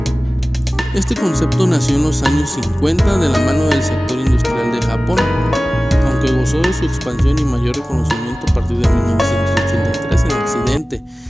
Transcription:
0.06 1.12 B1 loud
0.06 closed hi-hat medium
0.43 closed hi-hat soft
0.55 closed hi-hat soft
0.67 closed hi-hat medium
0.79 cross-stick loud
0.79 closed hi-hat medium
1.16 2.95 G#3 medium
1.16 2.95 C#4 soft
1.16 2.95 D#4 medium
1.16 closed hi-hat medium
1.34 1.50 B1 medium
1.52 1.90 B2 medium
1.52 closed hi-hat medium
1.88 2.21 B1 medium
1.88 closed hi-hat medium
2.25 2.42 D#2 medium
2.25 cross-stick loud
2.25 closed hi-hat medium
2.62 2.94 F1 medium
2.62 closed hi-hat medium
2.99 4.04 F#1 medium
2.99 5.14 G#3 medium
2.99 4.45 A#3 medium
2.99 5.15 E4 medium
2.99 kick loud
2.99 closed hi-hat medium
3.34 4.05 D#4 medium
3.34 4.04 D#5 loud
3.34 closed hi-hat medium
3.71 cross-stick loud
3.71 closed hi-hat medium
4.09 closed hi-hat medium
4.27 4.43 A#1 medium
4.27 kick loud
4.44 5.15 A#3 medium
4.44 5.18 A#4 medium
4.44 closed hi-hat medium
4.63 muted fingered electric bass stroke soft
4.82 5.14 A#1 medium
4.82 closed hi-hat medium
5.17 5.34 F#1 loud
5.17 5.67 E3 medium
5.17 5.67 G#3 soft
5.17 5.53 B3 medium
5.17 5.67 D#4 medium
5.17 5.67 A#4 soft
5.17 5.55 B4 medium
5.17 cross-stick loud
5.17 closed hi-hat medium
5.36 5.52 A#1 medium
5.53 5.90 C#4 medium
5.53 7.69 C#5 loud
5.53 closed hi-hat medium
5.73 5.89 A#1 medium
5.91 6.97 B1 loud
5.91 6.40 G#3 medium
5.91 6.40 C#4 medium
5.91 6.40 D#4 medium
5.91 kick loud
5.91 closed hi-hat medium
6.27 closed hi-hat medium
6.64 cross-stick loud
6.64 closed hi-hat medium
7.01 closed hi-hat medium
7.19 7.68 B1 medium
7.19 kick loud
7.37 closed hi-hat medium
7.74 muted fingered electric bass stroke soft
7.74 closed hi-hat medium
7.92 8.08 D#2 medium
8.10 cross-stick loud
8.10 closed hi-hat medium
8.47 8.79 F1 medium
8.47 kick medium
8.47 closed hi-hat medium
8.84 9.90 F#1 loud
8.84 10.30 G#3 medium
8.84 10.77 A#3 medium
8.84 10.77 E4 medium
8.84 kick loud
8.84 closed hi-hat medium
9.20 10.27 C#4 medium
9.20 10.33 C#5 loud
9.20 closed hi-hat medium
9.57 cross-stick loud
9.57 closed hi-hat medium
9.94 closed hi-hat medium
10.12 10.28 A#1 medium
10.12 kick loud
10.29 10.77 G#3 medium
10.29 10.77 G#4 medium
10.29 closed hi-hat medium
10.48 muted fingered electric bass stroke soft
10.67 10.77 A#1 loud
10.67 closed hi-hat medium

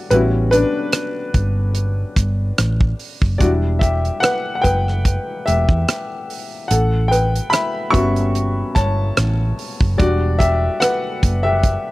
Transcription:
0.00 0.11 G3 medium
0.00 0.12 D4 soft
0.00 0.13 F#4 medium
0.00 0.13 A4 medium
0.00 0.12 D5 medium
0.00 0.12 F#5 loud
0.10 0.63 A1 loud
0.10 0.67 G3 medium
0.10 0.67 B3 soft
0.10 0.67 C#4 soft
0.10 0.22 E4 medium
0.10 0.68 F#4 medium
0.10 0.20 B4 medium
0.10 closed hi-hat loud
0.51 2.96 D4 medium
0.51 2.95 B4 loud
0.51 closed hi-hat medium
0.92 cross-stick medium
0.92 closed hi-hat medium
1.34 2.03 G1 medium
1.34 kick medium
1.34 closed hi-hat medium
1.75 closed hi-hat medium
2.16 2.51 G1 medium
2.16 kick medium
2.16 cross-stick soft
2.16 closed hi-hat medium
2.58 2.93 A1 medium
2.58 cross-stick medium
2.58 closed hi-hat medium
2.81 kick medium
2.99 open hi-hat medium
3.22 3.38 F#1 medium
3.22 kick loud
3.38 4.09 E1 medium
3.38 6.65 G3 soft
3.38 6.66 D4 soft
3.38 6.66 E4 medium
3.38 3.50 F#4 medium
3.38 3.48 D5 medium
3.38 kick loud
3.38 closed hi-hat loud
3.79 3.91 G4 medium
3.79 3.89 E5 medium
3.79 kick medium
3.79 closed hi-hat medium
4.05 closed hi-hat soft
4.20 4.55 B4 medium
4.20 4.54 F#5 medium
4.20 cross-stick medium
4.20 closed hi-hat medium
4.55 4.63 F#5 medium
4.62 5.17 F#1 medium
4.62 5.42 B4 medium
4.62 5.48 G5 medium
4.62 kick medium
4.62 closed hi-hat medium
4.88 cross-stick soft
5.05 kick medium
5.05 closed hi-hat medium
5.46 5.66 E1 medium
5.46 6.25 G4 medium
5.46 6.24 E5 medium
5.46 closed hi-hat medium
5.69 5.85 E2 medium
5.69 kick medium
5.88 cross-stick loud
5.88 closed hi-hat medium
6.30 open hi-hat medium
6.68 7.39 A1 loud
6.68 7.09 A4 medium
6.68 7.12 F#5 medium
6.68 closed hi-hat medium
7.08 7.50 B4 medium
7.08 7.52 G5 medium
7.12 closed hi-hat medium
7.35 closed hi-hat medium
7.50 7.91 E5 medium
7.50 7.94 B5 medium
7.50 cross-stick medium
7.50 closed hi-hat medium
7.90 8.62 G1 medium
7.90 9.12 G3 soft
7.90 9.12 B3 soft
7.90 9.13 C#4 soft
7.90 9.13 F#4 medium
7.90 8.72 E5 medium
7.90 8.77 C#6 medium
7.90 kick medium
7.95 closed hi-hat medium
8.16 closed hi-hat soft
8.35 closed hi-hat medium
8.75 9.10 G1 medium
8.75 9.55 C#5 medium
8.75 9.54 A5 medium
8.75 kick medium
8.75 cross-stick soft
8.75 closed hi-hat medium
9.17 9.52 A1 medium
9.17 cross-stick loud
9.17 closed hi-hat medium
9.59 open hi-hat medium
9.81 9.97 F#1 medium
9.81 kick loud
9.98 10.68 E1 medium
9.98 11.92 G3 medium
9.98 11.92 D4 soft
9.98 10.38 F#4 medium
9.98 10.37 D5 medium
9.98 kick loud
9.98 closed hi-hat loud
10.39 10.78 G4 medium
10.39 10.82 E5 loud
10.39 kick medium
10.39 closed hi-hat medium
10.80 11.41 B4 medium
10.80 11.40 F#5 loud
10.80 cross-stick medium
10.80 closed hi-hat loud
11.23 11.76 F#1 medium
11.23 kick medium
11.23 closed hi-hat medium
11.43 11.92 G4 medium
11.43 11.92 E5 medium
11.63 kick medium
11.63 closed hi-hat medium

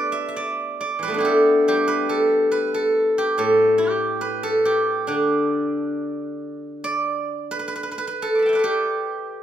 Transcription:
0.00 1.08 A3 soft
0.00 1.09 B3 soft
0.00 1.11 D4 soft
0.00 0.96 E4 soft
0.00 1.20 G4 medium
0.00 1.24 A4 medium
0.00 1.02 B4 medium
0.00 0.36 D5 medium
0.12 0.28 E5 medium
0.28 2.01 E5 soft
0.36 0.80 D5 medium
0.81 2.65 D5 medium
0.99 1.20 E3 soft
0.99 1.87 B4 medium
1.04 1.31 G3 soft
1.04 4.41 A3 soft
1.10 4.20 B3 soft
1.14 3.94 D4 soft
1.18 3.79 E4 soft
1.18 1.68 G4 medium
1.25 2.09 A4 medium
1.68 4.20 G3 medium
1.68 3.18 G4 medium
1.88 2.51 B4 medium
2.09 2.74 A4 medium
2.51 4.21 B4 medium
2.74 3.38 A4 medium
3.18 3.78 G4 medium
3.38 5.07 A2 medium
3.38 4.43 A4 medium
3.78 4.65 G4 medium
4.21 6.26 B4 medium
4.43 6.63 A4 medium
4.65 7.01 G4 medium
5.07 7.75 D3 medium
5.07 7.87 D4 medium
6.84 8.53 D5 medium
7.51 7.59 B4 medium
7.59 7.67 B4 medium
7.68 7.75 B4 medium
7.76 7.83 B4 medium
7.83 7.91 B4 medium
7.91 7.98 B4 medium
7.98 8.07 B4 medium
8.07 8.55 B4 medium
8.22 8.59 A4 medium
8.35 9.43 B5 soft
8.35 9.43 D6 soft
8.42 9.43 G5 soft
8.42 9.43 A5 soft
8.49 9.43 E5 soft
8.53 9.43 B4 soft
8.53 9.43 D5 soft
8.59 9.43 A4 soft
8.64 9.43 G4 medium

